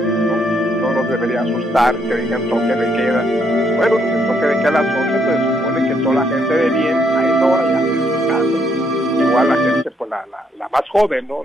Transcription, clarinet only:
0, 0, Header, 1, 2, 480
1, 0, Start_track
1, 0, Tempo, 500000
1, 9449, End_track
2, 0, Start_track
2, 0, Title_t, "Clarinet"
2, 0, Program_c, 0, 71
2, 36, Note_on_c, 0, 74, 100
2, 1641, Note_off_c, 0, 74, 0
2, 2447, Note_on_c, 0, 77, 87
2, 3270, Note_on_c, 0, 76, 93
2, 3285, Note_off_c, 0, 77, 0
2, 4477, Note_on_c, 0, 79, 108
2, 4492, Note_off_c, 0, 76, 0
2, 4882, Note_on_c, 0, 76, 94
2, 4897, Note_off_c, 0, 79, 0
2, 5672, Note_off_c, 0, 76, 0
2, 6063, Note_on_c, 0, 74, 88
2, 6456, Note_on_c, 0, 76, 109
2, 6471, Note_off_c, 0, 74, 0
2, 8040, Note_off_c, 0, 76, 0
2, 8836, Note_on_c, 0, 74, 118
2, 9449, Note_off_c, 0, 74, 0
2, 9449, End_track
0, 0, End_of_file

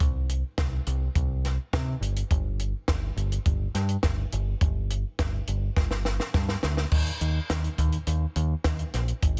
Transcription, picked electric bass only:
0, 0, Header, 1, 2, 480
1, 0, Start_track
1, 0, Tempo, 576369
1, 1, Time_signature, 4, 2, 24, 8
1, 7827, End_track
2, 0, Start_track
2, 0, Title_t, "Picked electric bass"
2, 0, Program_c, 0, 34
2, 5, Note_on_c, 0, 36, 91
2, 348, Note_off_c, 0, 36, 0
2, 483, Note_on_c, 0, 36, 82
2, 655, Note_off_c, 0, 36, 0
2, 723, Note_on_c, 0, 36, 82
2, 894, Note_off_c, 0, 36, 0
2, 960, Note_on_c, 0, 36, 87
2, 1305, Note_off_c, 0, 36, 0
2, 1443, Note_on_c, 0, 48, 86
2, 1615, Note_off_c, 0, 48, 0
2, 1671, Note_on_c, 0, 31, 76
2, 1847, Note_off_c, 0, 31, 0
2, 1922, Note_on_c, 0, 31, 90
2, 2266, Note_off_c, 0, 31, 0
2, 2403, Note_on_c, 0, 31, 86
2, 2574, Note_off_c, 0, 31, 0
2, 2634, Note_on_c, 0, 31, 89
2, 2808, Note_off_c, 0, 31, 0
2, 2881, Note_on_c, 0, 31, 86
2, 3053, Note_off_c, 0, 31, 0
2, 3119, Note_on_c, 0, 43, 83
2, 3292, Note_off_c, 0, 43, 0
2, 3360, Note_on_c, 0, 31, 80
2, 3533, Note_off_c, 0, 31, 0
2, 3603, Note_on_c, 0, 31, 82
2, 3775, Note_off_c, 0, 31, 0
2, 3841, Note_on_c, 0, 31, 92
2, 4186, Note_off_c, 0, 31, 0
2, 4322, Note_on_c, 0, 31, 85
2, 4494, Note_off_c, 0, 31, 0
2, 4560, Note_on_c, 0, 31, 84
2, 4733, Note_off_c, 0, 31, 0
2, 4803, Note_on_c, 0, 31, 89
2, 5146, Note_off_c, 0, 31, 0
2, 5281, Note_on_c, 0, 43, 89
2, 5453, Note_off_c, 0, 43, 0
2, 5525, Note_on_c, 0, 38, 87
2, 5696, Note_off_c, 0, 38, 0
2, 5761, Note_on_c, 0, 39, 88
2, 5906, Note_off_c, 0, 39, 0
2, 6004, Note_on_c, 0, 39, 89
2, 6148, Note_off_c, 0, 39, 0
2, 6243, Note_on_c, 0, 39, 88
2, 6388, Note_off_c, 0, 39, 0
2, 6484, Note_on_c, 0, 39, 92
2, 6628, Note_off_c, 0, 39, 0
2, 6720, Note_on_c, 0, 39, 89
2, 6866, Note_off_c, 0, 39, 0
2, 6961, Note_on_c, 0, 39, 94
2, 7106, Note_off_c, 0, 39, 0
2, 7199, Note_on_c, 0, 39, 88
2, 7345, Note_off_c, 0, 39, 0
2, 7444, Note_on_c, 0, 34, 82
2, 7588, Note_off_c, 0, 34, 0
2, 7682, Note_on_c, 0, 32, 91
2, 7827, Note_off_c, 0, 32, 0
2, 7827, End_track
0, 0, End_of_file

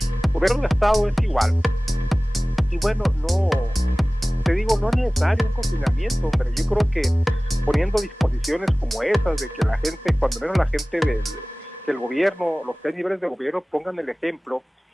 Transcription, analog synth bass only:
0, 0, Header, 1, 2, 480
1, 0, Start_track
1, 0, Tempo, 468750
1, 246, Time_signature, 4, 2, 24, 8
1, 13233, End_track
2, 0, Start_track
2, 0, Title_t, "Analog synth bass"
2, 0, Program_c, 0, 38
2, 5, Note_on_c, 0, 28, 100
2, 199, Note_off_c, 0, 28, 0
2, 485, Note_on_c, 0, 28, 105
2, 679, Note_off_c, 0, 28, 0
2, 966, Note_on_c, 0, 28, 95
2, 1159, Note_off_c, 0, 28, 0
2, 1445, Note_on_c, 0, 40, 87
2, 1639, Note_off_c, 0, 40, 0
2, 1926, Note_on_c, 0, 28, 95
2, 2119, Note_off_c, 0, 28, 0
2, 2405, Note_on_c, 0, 28, 100
2, 2599, Note_off_c, 0, 28, 0
2, 2885, Note_on_c, 0, 28, 93
2, 3078, Note_off_c, 0, 28, 0
2, 3364, Note_on_c, 0, 40, 87
2, 3559, Note_off_c, 0, 40, 0
2, 3846, Note_on_c, 0, 35, 100
2, 4039, Note_off_c, 0, 35, 0
2, 4326, Note_on_c, 0, 28, 106
2, 4519, Note_off_c, 0, 28, 0
2, 4806, Note_on_c, 0, 28, 89
2, 4999, Note_off_c, 0, 28, 0
2, 5286, Note_on_c, 0, 40, 88
2, 5479, Note_off_c, 0, 40, 0
2, 5767, Note_on_c, 0, 28, 95
2, 5960, Note_off_c, 0, 28, 0
2, 6247, Note_on_c, 0, 28, 105
2, 6440, Note_off_c, 0, 28, 0
2, 6727, Note_on_c, 0, 28, 93
2, 6920, Note_off_c, 0, 28, 0
2, 7207, Note_on_c, 0, 40, 90
2, 7400, Note_off_c, 0, 40, 0
2, 7686, Note_on_c, 0, 28, 99
2, 7879, Note_off_c, 0, 28, 0
2, 13233, End_track
0, 0, End_of_file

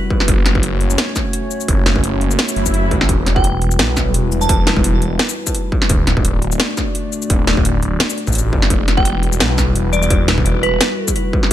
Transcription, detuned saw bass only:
0, 0, Header, 1, 2, 480
1, 0, Start_track
1, 0, Tempo, 350877
1, 383, Time_signature, 4, 2, 24, 8
1, 15761, End_track
2, 0, Start_track
2, 0, Title_t, "Detuned saw bass"
2, 0, Program_c, 0, 39
2, 382, Note_on_c, 0, 30, 106
2, 1329, Note_off_c, 0, 30, 0
2, 2303, Note_on_c, 0, 30, 102
2, 3249, Note_off_c, 0, 30, 0
2, 3504, Note_on_c, 0, 30, 104
2, 3985, Note_on_c, 0, 33, 100
2, 4005, Note_off_c, 0, 30, 0
2, 4207, Note_off_c, 0, 33, 0
2, 4226, Note_on_c, 0, 28, 100
2, 5181, Note_on_c, 0, 35, 99
2, 5202, Note_off_c, 0, 28, 0
2, 5648, Note_off_c, 0, 35, 0
2, 5662, Note_on_c, 0, 28, 101
2, 6129, Note_off_c, 0, 28, 0
2, 6145, Note_on_c, 0, 28, 106
2, 7090, Note_off_c, 0, 28, 0
2, 8065, Note_on_c, 0, 26, 104
2, 9010, Note_off_c, 0, 26, 0
2, 9987, Note_on_c, 0, 26, 104
2, 10931, Note_off_c, 0, 26, 0
2, 11318, Note_on_c, 0, 33, 101
2, 11651, Note_off_c, 0, 33, 0
2, 11667, Note_on_c, 0, 30, 90
2, 11888, Note_off_c, 0, 30, 0
2, 11904, Note_on_c, 0, 28, 102
2, 12862, Note_on_c, 0, 35, 105
2, 12882, Note_off_c, 0, 28, 0
2, 13329, Note_off_c, 0, 35, 0
2, 13339, Note_on_c, 0, 28, 102
2, 13807, Note_off_c, 0, 28, 0
2, 13823, Note_on_c, 0, 28, 103
2, 14769, Note_off_c, 0, 28, 0
2, 15761, End_track
0, 0, End_of_file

